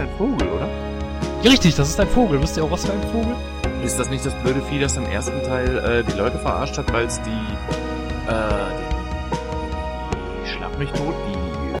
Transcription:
Already playing: F#1 F#3 G#3 C#4 F#4 G#4 A#4 C#5 F#5 G#5 C#6
0.00 F#4
0.39 C#2 G#2 C#3 G#3 D#4 C#5 D#5 D#6, kick, floor tom
0.80 D#4
1.01 floor tom
1.21 G#3 C#4 D#4 F4 G#4, snare
1.61 G#1 C#4, floor tom
1.82 floor tom
2.01 G#3 C#4 D#4 G#4 B4, kick
2.42 C#2, kick
2.62 floor tom
2.83 G#3 D#4 B4, snare
3.03 floor tom
3.23 D#4, floor tom
3.63 C2 C3 G#3 F#4 C5 F#5, kick, floor tom
4.04 D#4
4.24 floor tom
4.44 G#3 C4 D#4 F#4 G#4 C5, snare
4.85 D#2 C4, floor tom
5.05 floor tom
5.26 G#3 C4 D#4 F#4 G#4 C5
5.67 C2, kick
5.87 floor tom
6.06 G#3 F#4 D#5, snare
6.27 floor tom
6.48 D#4, floor tom
6.87 B1 A#2 B2 D#4 B4 D#5 A#5, kick, floor tom
7.29 D#4
7.49 floor tom
7.68 B3 D#4 A#4 B4, snare
8.10 F#1 B3, floor tom
8.30 floor tom
8.50 B3 D#4 A#4, kick
8.58 B4
8.91 B1, kick
9.11 floor tom
9.32 D#4 A#4 B4 A#5, snare
9.52 floor tom
9.72 D#4 D#5, floor tom
10.11 F#1 C#3 F#3 G#3 F#4 A#4 G#5 C#6, kick, floor tom
10.53 G#4
10.73 floor tom
10.93 G#3 C#4 F#4 G#4 A#4 C#5, snare
11.34 C#2 C#4, floor tom
11.54 floor tom
11.74 G#3 C#4 F#4 C#5

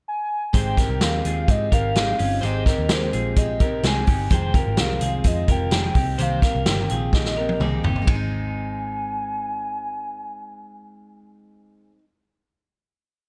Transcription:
0.08 G#5
0.53 G#1 G#3 C4 D#4 G4 G#4 C5 G5, kick, closed hi-hat
0.76 C4 D#4 G4 A#4, kick, snare, closed hi-hat
0.89 C2
1.01 D#2 G#3 C4 D#4 G4 F5, snare, closed hi-hat
1.25 D#2 F4 G#4, closed hi-hat
1.48 G#2 G#3 C4 D#4 G4 D#5, kick, closed hi-hat
1.72 G#1 C4 D#4 G4 A#4 F5, kick, closed hi-hat
1.95 G#3 C4 D#4 G4 G#4, snare, closed hi-hat
2.18 G1 C4 C#4 D#4 F4 G4, open hi-hat
2.41 G#1 G#3 C4 D#4 G4 G#4 C5 D#5, closed hi-hat
2.66 C4 D#4 G4 A#4, kick, snare, closed hi-hat
2.78 D#2
2.89 D#2 G#3 C4 D#4 G4 C5, snare, closed hi-hat
3.13 A#1 F4 G#4, closed hi-hat
3.36 G#3 C4 D#4 G4 D#5, kick, closed hi-hat
3.60 C4 D#4 G4 A#4, kick, closed hi-hat
3.83 C2 G#3 C4 D#4 G4 G#4 G#5, snare, closed hi-hat
4.07 G1 C4 D#4 G4, kick, open hi-hat
4.30 F1 F2 C3 D#3 G#3 C4 F4 G#4 C5, kick, closed hi-hat
4.34 G5
4.53 D#3 G#3 C4 F4 G4 A#4, kick, closed hi-hat
4.67 G#1
4.77 C2 F2 C3 D#3 G#3 C4 F4 F5, snare, closed hi-hat
5.01 C2 F4 G#4, closed hi-hat
5.24 F2 D#3 G#3 C4 F4 D#5, kick, closed hi-hat
5.48 F1 D#3 G#3 C4 F4 G4 A#4 G5, kick, closed hi-hat
5.71 F2 C3 D#3 G#3 C4 F4 G#4, snare, closed hi-hat
5.95 C2 A#3 C4 D#4 G4, kick, open hi-hat
6.18 C2 C3 D#3 A#3 C4 G4 C5 F5, closed hi-hat
6.42 A#3 C4 G4 A#4, kick, snare, closed hi-hat
6.55 C2
6.66 G1 C3 D#3 A#3 C4 G4 G5, snare, closed hi-hat
6.90 A#1 F4 G#4, closed hi-hat
7.13 D#3 A#3 C4 G4 D#5, kick, snare
7.25 snare
7.37 A#3 C4 G4 A#4
7.49 high tom
7.60 C2 C3 D#3 A#3 C4 D#4 G4 G#4, mid tom
7.83 G1 A#3 C4 D#4 G4, floor tom
7.96 floor tom
8.02 G#3
8.07 G#1 C4 D#4 G#5, kick, ride bell
8.15 D#4

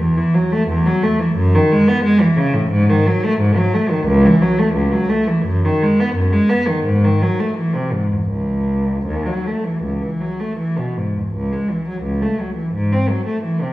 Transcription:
0.00 E2
0.17 E3
0.34 F#3
0.52 A3
0.69 E2
0.86 F#3
1.03 A3
1.20 E3
1.36 F#2
1.55 D#3
1.71 G#3
1.88 B3
2.04 G#3
2.21 E3
2.37 C#3
2.54 A2
2.71 G#2
2.89 D#3
3.07 F#3
3.24 A3
3.40 G#2
3.57 F#3
3.74 A3
3.90 D#3
4.07 C#2
4.25 E3
4.42 F#3
4.59 A3
4.74 C#2
4.92 F#3
5.09 A3
5.27 E3
5.46 F#2
5.65 D#3
5.82 G#3
6.00 B3
6.15 F#2
6.33 G#3
6.49 B3
6.68 D#3
6.86 G#2
7.04 D#3
7.22 F#3
7.40 A3
7.57 E3
7.75 C3
7.93 G#2
8.12 E2
8.30 C#2
9.06 D#2
9.26 F#3
9.47 A3
9.64 E3
9.84 C#2
10.02 E3
10.21 F#3
10.40 A3
10.58 E3
10.79 B2
10.98 G#2
11.16 E2
11.34 C#2
11.53 G#3
11.71 E3
11.88 F#3
12.04 C#2
12.22 A3
12.40 F#3
12.56 E3
12.74 G#2
12.93 C4
13.10 F#3
13.27 A3
13.43 E3
13.62 C3

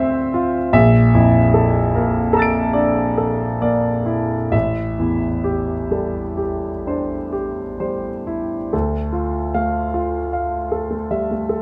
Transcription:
Already playing: D2 C4 C5 D5 E5
0.34 F4
0.73 A#1 E5
1.15 F2 E4
1.54 A4
1.95 A#3 A#4
2.33 A4 A#5 E6
2.39 A6 D7
2.73 D4 D5
3.18 A4
3.61 A#3 D5
4.06 E4
4.52 A1 E5
4.99 E2 E4
5.44 G4
5.91 G3 A4
6.37 G4
6.87 D4 C5
7.32 G4
7.80 G3 C5
8.27 E4
8.73 D2 A4
9.12 F4
9.54 A3 F5
9.94 F4
10.33 F5
10.72 A4
10.91 A3
11.11 G3 E5
11.31 A3
11.49 A4

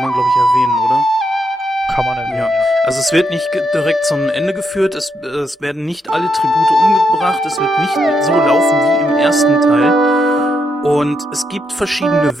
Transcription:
0.06 B5 D6
0.66 A5
1.21 G5
1.58 G5
2.25 G5
2.31 E5
3.07 D5
6.08 A4 A5
6.82 A4
7.21 G5
7.52 A4
7.57 G4 G5
7.95 D4 D5
8.31 E4 E5
9.02 D5 E5
9.08 D4
9.16 D4
9.24 D4
9.32 D4
9.39 D4
9.45 D4
9.55 D4
9.64 D4
9.80 B3 B4
10.38 B3
12.02 D4 D5

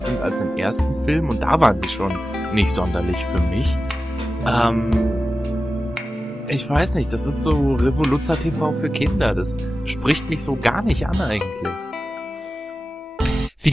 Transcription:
Already playing: G1 G3 C4 F4 A4 D5 E5
0.04 C5, cross-stick
0.24 A3 C4 E4, closed hi-hat
0.29 E4 C5
0.79 C2 A5, kick, closed hi-hat
1.31 closed hi-hat
1.82 B1 B5, finger snap, closed hi-hat
2.10 E4
2.15 D6
2.23 C2
2.34 G4, closed hi-hat
2.44 E6
2.62 C2 A4, kick
2.86 G4, closed hi-hat
3.14 E4
3.37 C2, kick, closed hi-hat
3.65 C2, kick
3.89 finger snap, closed hi-hat
4.18 cross-stick
4.39 C3 A3 E4 D5, closed hi-hat
4.89 B1 B2 D3 A3 B3, kick, closed hi-hat
4.94 F4 D5
5.44 closed hi-hat
5.96 finger snap, closed hi-hat
6.48 closed hi-hat
6.76 B1, kick
7.00 closed hi-hat
7.51 B1, kick, closed hi-hat
7.79 B1, kick
8.03 finger snap, closed hi-hat
8.32 cross-stick
8.51 A2 G3 C4, closed hi-hat
8.56 C4 A#4
8.65 B4
9.06 A1, kick, closed hi-hat
9.58 closed hi-hat
10.10 finger snap, closed hi-hat
10.61 closed hi-hat
10.90 A1, kick
11.13 kick, crash
11.41 B4
11.65 G4 E6
11.93 E4
13.19 G1 C3 F3 A3 C4 A4, kick, crash

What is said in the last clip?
sind als im ersten Film und da waren sie schon nicht sonderlich für mich. Ähm, ich weiß nicht, das ist so Revoluzzer TV für Kinder. Das spricht mich so gar nicht an eigentlich. Wie